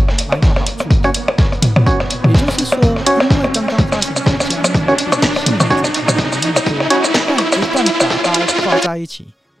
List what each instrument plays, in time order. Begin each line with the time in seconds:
Already playing: riser
0.08 snare, percussion blips
0.18 closed hi-hat
0.32 percussion blips
0.42 kick, snare, closed hi-hat
0.56 snare, percussion blips
0.67 closed hi-hat
0.80 percussion blips
0.91 kick, closed hi-hat
1.04 synth stab C#4 F#4 C#5, closed hi-hat, percussion blips
1.14 closed hi-hat
1.28 percussion blips
1.38 kick, snare, closed hi-hat
1.52 closed hi-hat, percussion blips
1.62 closed hi-hat, mid tom
1.76 mid tom, percussion blips
1.86 synth stab C#4 F#4 C#5, kick, closed hi-hat
2.00 snare, percussion blips
2.10 closed hi-hat
2.24 mid tom, percussion blips
2.34 kick, snare, closed hi-hat
2.48 snare, percussion blips
2.58 closed hi-hat
2.72 percussion blips
2.82 kick, closed hi-hat
2.96 snare, percussion blips
3.06 synth stab C#4 F#4 C#5, closed hi-hat
3.20 snare, percussion blips
3.30 kick, snare, closed hi-hat
3.44 percussion blips
3.54 closed hi-hat
3.68 snare, percussion blips
3.78 kick, closed hi-hat
3.92 snare, percussion blips, shaker
4.01 closed hi-hat
4.16 percussion blips, shaker
4.26 kick, snare, closed hi-hat
4.40 snare, percussion blips, shaker
4.50 closed hi-hat
4.64 percussion blips, shaker
4.74 kick, closed hi-hat
4.88 synth stab C#4 F#4 C#5, closed hi-hat, percussion blips
4.98 closed hi-hat
5.12 percussion blips, shaker
5.22 kick, snare, closed hi-hat
5.36 closed hi-hat, percussion blips
5.46 closed hi-hat, mid tom
5.60 mid tom, percussion blips, shaker
5.70 synth stab C#4 F#4 C#5, kick, closed hi-hat
5.84 snare, percussion blips, shaker
5.94 closed hi-hat
6.08 mid tom, percussion blips, shaker
6.18 kick, snare, closed hi-hat
6.32 snare, percussion blips, shaker
6.42 closed hi-hat
6.56 percussion blips, shaker
6.66 kick, closed hi-hat
6.80 snare, percussion blips
6.90 synth stab C#4 F#4 C#5, closed hi-hat
7.03 snare, percussion blips, shaker
7.14 kick, snare, closed hi-hat
7.28 percussion blips
7.38 closed hi-hat, percussion blips
7.52 snare, percussion blips, shaker
7.62 kick, closed hi-hat
7.76 snare, percussion blips, shaker
7.86 closed hi-hat
8.00 percussion blips, shaker
8.10 kick, snare, closed hi-hat
8.24 snare, percussion blips, shaker
8.34 closed hi-hat
8.48 percussion blips, shaker
8.58 kick, closed hi-hat
8.72 synth stab C#4 F#4 C#5, closed hi-hat, percussion blips
8.82 closed hi-hat